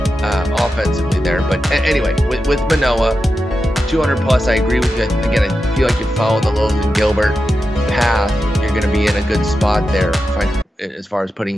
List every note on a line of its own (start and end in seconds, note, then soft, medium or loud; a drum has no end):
0.00 0.29 C#3 medium
0.00 2.14 G#3 medium
0.00 0.29 C#4 medium
0.00 0.29 E4 medium
0.00 10.62 E4 medium
0.00 0.29 G#4 medium
0.00 4.26 C#5 medium
0.00 0.29 D#5 loud
0.00 2.14 D#5 medium
0.05 0.16 C#2 loud
0.05 0.84 G#4 loud
0.05 kick loud
0.05 closed hi-hat medium
0.19 0.29 C#2 medium
0.19 closed hi-hat soft
0.32 0.43 C#2 medium
0.32 0.48 C#3 medium
0.32 0.48 C#4 medium
0.32 0.48 E4 medium
0.32 0.48 G#4 medium
0.32 0.48 D#5 medium
0.32 closed hi-hat medium
0.45 0.56 C#2 medium
0.45 closed hi-hat soft
0.59 0.69 C#2 loud
0.59 kick loud
0.59 clap loud
0.59 closed hi-hat medium
0.72 0.83 C#2 medium
0.72 closed hi-hat soft
0.85 0.96 C#2 medium
0.85 1.35 C#3 medium
0.85 1.35 C#4 medium
0.85 1.35 E4 medium
0.85 1.13 G#4 medium
0.85 1.35 G#4 medium
0.85 1.35 D#5 medium
0.85 closed hi-hat medium
0.85 high tom medium
0.98 1.09 C#2 medium
0.98 closed hi-hat soft
1.11 1.22 C#2 loud
1.11 1.39 F#4 medium
1.11 kick loud
1.11 closed hi-hat medium
1.25 1.36 G#1 medium
1.25 closed hi-hat soft
1.25 high tom medium
1.38 1.49 C#2 medium
1.38 1.54 C#3 medium
1.38 1.54 C#4 medium
1.38 1.54 E4 medium
1.38 1.54 G#4 medium
1.38 2.17 C#5 loud
1.38 1.54 D#5 loud
1.52 1.62 C#2 medium
1.52 kick medium
1.52 closed hi-hat soft
1.65 1.76 C#2 loud
1.65 kick loud
1.65 clap loud
1.65 closed hi-hat medium
1.78 1.89 C#2 medium
1.78 closed hi-hat soft
1.91 2.02 G#1 loud
1.91 2.41 A3 loud
1.91 2.41 E4 medium
1.91 2.41 F#4 medium
1.91 2.41 C#5 loud
1.91 closed hi-hat medium
2.04 2.15 G#1 medium
2.04 closed hi-hat soft
2.18 2.29 F#1 medium
2.18 6.39 A3 medium
2.18 4.28 F#4 medium
2.18 2.93 A4 loud
2.18 kick loud
2.18 closed hi-hat medium
2.31 2.42 F#1 medium
2.31 closed hi-hat soft
2.44 2.55 F#1 medium
2.44 2.61 A3 medium
2.44 2.61 E4 medium
2.44 2.61 F#4 medium
2.44 2.61 C#5 medium
2.44 closed hi-hat medium
2.58 2.68 F#1 medium
2.58 closed hi-hat soft
2.71 2.82 F#1 loud
2.71 kick loud
2.71 clap loud
2.71 closed hi-hat medium
2.84 2.95 F#1 medium
2.84 closed hi-hat soft
2.97 3.08 F#1 medium
2.97 3.47 A3 medium
2.97 3.47 E4 medium
2.97 3.47 F#4 medium
2.97 3.25 A4 medium
2.97 3.47 C#5 medium
2.97 closed hi-hat medium
3.11 3.21 F#1 medium
3.11 closed hi-hat soft
3.24 3.35 F#1 loud
3.24 3.52 F#4 medium
3.24 kick loud
3.24 closed hi-hat medium
3.37 3.48 F#2 medium
3.37 closed hi-hat soft
3.50 3.61 F#1 loud
3.50 3.67 A3 loud
3.50 3.67 E4 medium
3.50 3.67 F#4 medium
3.50 4.31 B4 loud
3.50 3.67 C#5 loud
3.64 3.75 F#1 medium
3.64 kick medium
3.64 closed hi-hat soft
3.77 3.88 F#1 loud
3.77 kick loud
3.77 clap loud
3.77 closed hi-hat medium
3.90 4.01 F#1 medium
3.90 closed hi-hat soft
4.03 4.14 F#2 loud
4.03 4.54 A2 loud
4.03 4.54 A3 medium
4.03 4.54 C#4 medium
4.03 4.54 E4 medium
4.03 4.54 B4 loud
4.03 closed hi-hat medium
4.17 4.28 F#2 medium
4.17 closed hi-hat soft
4.30 4.41 A1 medium
4.30 6.41 C#4 medium
4.30 5.11 A4 loud
4.30 6.41 B4 medium
4.30 kick loud
4.30 closed hi-hat medium
4.43 4.54 A1 medium
4.43 closed hi-hat soft
4.57 4.67 A1 medium
4.57 4.73 A2 medium
4.57 4.73 A3 medium
4.57 4.73 C#4 medium
4.57 4.73 E4 medium
4.57 4.73 B4 medium
4.57 closed hi-hat medium
4.70 4.81 A1 medium
4.70 closed hi-hat soft
4.83 4.94 A1 loud
4.83 kick loud
4.83 clap loud
4.83 closed hi-hat medium
4.97 5.07 A1 medium
4.97 closed hi-hat soft
5.10 5.21 A1 medium
5.10 5.60 A2 medium
5.10 5.60 A3 medium
5.10 5.60 C#4 medium
5.10 5.60 E4 medium
5.10 5.60 B4 medium
5.10 5.64 C#5 loud
5.10 closed hi-hat medium
5.10 high tom medium
5.23 5.34 A1 medium
5.23 closed hi-hat soft
5.36 5.47 A1 loud
5.36 kick loud
5.36 closed hi-hat medium
5.50 5.60 A2 medium
5.50 closed hi-hat soft
5.50 high tom medium
5.63 5.74 A1 loud
5.63 5.79 A2 loud
5.63 5.79 A3 medium
5.63 5.79 C#4 medium
5.63 5.79 E4 medium
5.63 6.42 B4 loud
5.63 5.79 B4 loud
5.63 closed hi-hat soft
5.76 5.87 A1 medium
5.76 kick medium
5.76 closed hi-hat soft
5.90 6.00 A1 loud
5.90 kick loud
5.90 clap loud
5.90 closed hi-hat medium
6.03 6.14 A1 medium
6.03 closed hi-hat soft
6.16 6.27 A2 medium
6.16 6.66 C#3 loud
6.16 6.66 C#4 medium
6.16 6.66 E4 medium
6.16 6.66 G#4 medium
6.16 6.66 D#5 loud
6.16 closed hi-hat medium
6.29 6.40 A2 medium
6.29 closed hi-hat soft
6.42 6.53 C#2 medium
6.42 10.62 G#3 medium
6.42 7.18 G#4 loud
6.42 10.62 C#5 medium
6.42 10.62 D#5 medium
6.42 kick loud
6.42 closed hi-hat medium
6.56 6.67 C#2 medium
6.56 closed hi-hat soft
6.69 6.80 C#2 medium
6.69 6.85 C#3 medium
6.69 6.85 C#4 medium
6.69 6.85 E4 medium
6.69 6.85 G#4 medium
6.69 6.85 D#5 medium
6.69 closed hi-hat medium
6.82 6.93 C#2 medium
6.82 closed hi-hat soft
6.96 7.07 C#2 loud
6.96 kick loud
6.96 clap loud
6.96 closed hi-hat medium
7.09 7.20 C#2 medium
7.09 closed hi-hat soft
7.22 7.33 C#2 medium
7.22 7.72 C#3 medium
7.22 7.72 C#4 medium
7.22 7.72 E4 medium
7.22 7.50 G#4 loud
7.22 7.72 G#4 medium
7.22 7.72 D#5 medium
7.22 closed hi-hat medium
7.36 7.46 C#2 medium
7.36 closed hi-hat soft
7.49 7.60 C#2 loud
7.49 7.77 F#4 loud
7.49 kick loud
7.49 closed hi-hat medium
7.62 7.73 G#1 medium
7.62 closed hi-hat soft
7.75 7.86 C#2 medium
7.75 7.92 C#3 medium
7.75 7.92 C#4 medium
7.75 7.92 E4 medium
7.75 7.92 G#4 medium
7.75 8.56 B4 loud
7.75 7.92 D#5 loud
7.89 7.99 C#2 medium
7.89 kick medium
7.89 closed hi-hat soft
8.02 8.13 C#2 loud
8.02 kick loud
8.02 clap loud
8.02 closed hi-hat medium
8.15 8.26 C#2 medium
8.15 closed hi-hat soft
8.29 8.39 G#1 medium
8.29 8.78 C#3 loud
8.29 8.78 C#4 medium
8.29 8.78 E4 medium
8.29 8.78 G#4 medium
8.29 8.78 D#5 loud
8.29 closed hi-hat medium
8.42 8.52 G#1 medium
8.42 closed hi-hat soft
8.55 8.66 C#2 medium
8.55 9.34 G#4 loud
8.55 kick loud
8.55 closed hi-hat medium
8.68 8.79 C#2 medium
8.68 closed hi-hat soft
8.82 8.92 C#2 medium
8.82 8.98 C#3 medium
8.82 8.98 C#4 medium
8.82 8.98 E4 medium
8.82 8.98 G#4 medium
8.82 8.98 D#5 medium
8.82 closed hi-hat medium
8.95 9.06 C#2 medium
8.95 closed hi-hat soft
9.08 9.19 C#2 loud
9.08 kick loud
9.08 clap loud
9.08 closed hi-hat medium
9.21 9.32 C#2 medium
9.21 closed hi-hat soft
9.34 9.45 C#2 loud
9.34 9.85 C#3 medium
9.34 9.85 C#4 medium
9.34 9.85 E4 medium
9.34 9.63 G#4 loud
9.34 9.85 G#4 medium
9.34 9.85 D#5 medium
9.34 closed hi-hat medium
9.34 high tom medium
9.48 9.59 C#2 medium
9.48 closed hi-hat soft
9.61 9.72 C#2 loud
9.61 9.89 F#4 loud
9.61 kick loud
9.61 closed hi-hat medium
9.74 9.85 G#1 medium
9.74 closed hi-hat soft
9.74 high tom medium
9.87 9.99 C#2 medium
9.87 10.04 C#3 loud
9.87 10.04 C#4 medium
9.87 10.04 E4 medium
9.87 10.04 G#4 medium
9.87 10.62 C#5 loud
9.87 10.04 D#5 loud
10.01 10.12 C#2 medium
10.01 kick medium
10.01 closed hi-hat soft
10.14 10.25 C#2 loud
10.14 kick loud
10.14 clap loud
10.14 closed hi-hat medium
10.28 10.38 C#2 medium
10.28 closed hi-hat soft
10.41 10.52 G#1 medium
10.41 10.62 A3 loud
10.41 10.62 E4 medium
10.41 10.62 F#4 medium
10.41 10.62 C#5 loud
10.41 closed hi-hat medium
10.54 10.62 G#1 medium
10.54 closed hi-hat soft